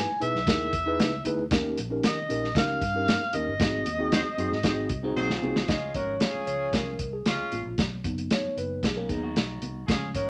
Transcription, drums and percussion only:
0.22 closed hi-hat
0.36 snare
0.47 kick, snare, closed hi-hat, muted conga
0.73 kick, closed hi-hat, muted conga
1.00 snare, closed hi-hat, high conga
1.25 closed hi-hat, high conga
1.39 high conga
1.51 kick, snare, closed hi-hat, muted conga
1.78 closed hi-hat, muted conga
2.03 snare, closed hi-hat, high conga
2.30 closed hi-hat
2.44 snare
2.55 kick, snare, closed hi-hat, muted conga
2.81 kick, closed hi-hat
3.08 snare, closed hi-hat, high conga
3.33 closed hi-hat, high conga
3.48 high conga
3.60 kick, snare, closed hi-hat, muted conga
3.86 closed hi-hat, muted conga
4.12 snare, closed hi-hat, high conga
4.38 closed hi-hat
4.52 snare
4.63 kick, snare, closed hi-hat, muted conga
4.89 kick, closed hi-hat, muted conga
5.17 high conga
5.30 snare
5.44 high conga
5.56 snare, high conga
5.68 kick, snare, closed hi-hat, muted conga
5.94 kick, closed hi-hat, muted conga
6.20 snare, closed hi-hat, high conga
6.47 closed hi-hat
6.73 kick, snare, closed hi-hat, muted conga
6.99 kick, closed hi-hat, muted conga
7.26 snare, closed hi-hat, high conga
7.52 closed hi-hat, high conga
7.78 kick, snare, closed hi-hat, muted conga
8.04 kick, closed hi-hat, muted conga
8.18 closed hi-hat
8.31 snare, closed hi-hat, high conga
8.58 closed hi-hat
8.83 kick, snare, closed hi-hat, muted conga
9.09 kick, closed hi-hat
9.36 snare, closed hi-hat, high conga
9.62 closed hi-hat, high conga
9.88 kick, snare, closed hi-hat, muted conga
10.14 kick, closed hi-hat, muted conga

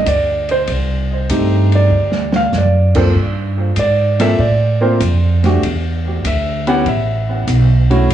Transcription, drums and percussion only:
0.06 kick, hi-hat pedal, ride
0.49 ride
0.67 kick, ride
1.29 kick, hi-hat pedal, ride
1.72 ride
2.12 snare
2.32 snare
2.53 snare, hi-hat pedal
2.95 kick, crash
3.15 kick
3.76 kick, hi-hat pedal, ride
4.20 snare, ride
4.39 kick
5.00 kick, hi-hat pedal, ride
5.44 snare, ride
5.63 kick, ride
6.24 kick, hi-hat pedal, ride
6.67 ride
6.86 kick, ride
7.48 kick, hi-hat pedal, ride
7.91 ride
8.09 kick, ride

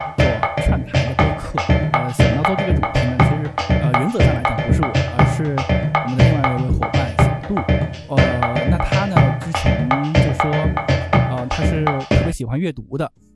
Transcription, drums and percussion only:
0.06 high conga
0.18 bombo low, cowbell, djembe slap, low conga, djembe bass, shekere
0.32 bombo rim, djembe tone
0.43 bombo rim
0.57 cowbell, djembe slap, high conga
0.68 bombo low, djembe slap
0.94 cowbell, djembe slap, djembe tone, djembe bass, shekere
1.07 bombo rim
1.19 bombo rim, bombo low, cowbell, high conga, low conga, shekere
1.33 bombo rim, high conga
1.44 djembe slap, high conga
1.58 bombo rim, djembe tone, djembe bass, shekere
1.69 bombo low, cowbell, high conga
1.82 djembe slap, high conga
1.94 bombo rim
2.09 shekere
2.19 bombo low, cowbell, djembe slap, low conga, djembe bass, shekere
2.33 bombo rim, djembe slap, djembe tone
2.45 bombo rim
2.58 cowbell, djembe slap, high conga
2.70 bombo low, djembe slap
2.83 bombo rim
2.95 cowbell, djembe slap, djembe tone, djembe bass, shekere
3.08 bombo rim
3.19 bombo rim, bombo low, cowbell, high conga, low conga, shekere
3.33 bombo rim, djembe slap, high conga
3.45 djembe slap
3.58 bombo rim, djembe tone, djembe bass, shekere
3.69 bombo low, cowbell, high conga
3.83 djembe slap, high conga
3.94 bombo rim
4.09 shekere
4.19 bombo low, cowbell, djembe slap, low conga, djembe bass, shekere
4.33 bombo rim, djembe slap, djembe tone
4.45 bombo rim
4.58 cowbell, djembe slap, high conga
4.69 bombo low, djembe slap
4.83 bombo rim
4.95 cowbell, djembe slap, djembe tone, djembe bass, shekere
5.08 bombo rim
5.19 bombo rim, bombo low, cowbell, high conga, low conga, shekere
5.33 bombo rim, djembe slap, high conga
5.45 djembe slap, high conga
5.58 bombo rim, djembe tone, djembe bass, shekere
5.69 bombo low, cowbell, high conga
5.83 djembe slap, high conga
5.95 bombo rim
6.08 shekere
6.19 bombo rim, bombo low, cowbell, djembe slap, high conga, low conga, djembe bass, shekere
6.44 bombo rim, djembe slap
6.57 djembe slap, high conga, shekere
6.69 bombo low, high conga
6.82 bombo rim, djembe slap, high conga
6.94 cowbell, djembe slap, djembe tone, djembe bass, shekere
7.07 djembe slap, high conga, shekere
7.19 bombo rim, bombo low, cowbell, high conga, low conga
7.32 bombo rim
7.43 bombo rim, djembe slap
7.57 bombo rim, djembe tone, djembe bass
7.68 bombo low, cowbell
7.81 bombo rim, djembe slap, high conga
7.93 djembe slap, high conga, shekere
8.17 bombo low, cowbell, djembe slap, low conga, djembe bass, shekere
8.31 bombo rim, djembe slap, djembe tone
8.43 bombo rim
8.55 cowbell, djembe slap, high conga
8.67 bombo low, djembe slap
8.80 bombo rim
8.92 cowbell, djembe slap, djembe tone, shekere
9.16 bombo rim, bombo low, cowbell, high conga, low conga, shekere
9.30 bombo rim, djembe slap, high conga
9.40 djembe slap, high conga
9.54 bombo rim, djembe tone, djembe bass, shekere
9.66 bombo low, cowbell
9.79 djembe slap, high conga
9.91 bombo rim
10.04 shekere
10.15 bombo low, cowbell, djembe slap, low conga, djembe bass, shekere
10.29 bombo rim, djembe slap, djembe tone
10.40 bombo rim
10.52 cowbell, djembe slap, high conga
10.64 bombo low, djembe slap
10.77 bombo rim
10.88 cowbell, djembe slap, djembe tone, djembe bass, shekere
11.02 bombo rim
11.13 bombo rim, bombo low, cowbell, high conga, low conga, shekere
11.26 bombo rim, djembe slap, high conga
11.38 djembe slap, high conga
11.50 bombo rim, djembe tone, djembe bass, shekere
11.62 bombo low, cowbell, high conga
11.75 djembe slap, high conga
11.87 bombo rim
12.00 shekere
12.11 bombo low, cowbell, djembe slap, low conga, djembe bass, shekere
12.24 bombo rim, djembe slap, djembe tone

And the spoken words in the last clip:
做串台的播客。呃，想到做这个主题呢，其实，呃，原则上来讲不是我，而是我们的另外一位伙伴小杜。呃，那他呢之前就说，呃，他是特别喜欢阅读的，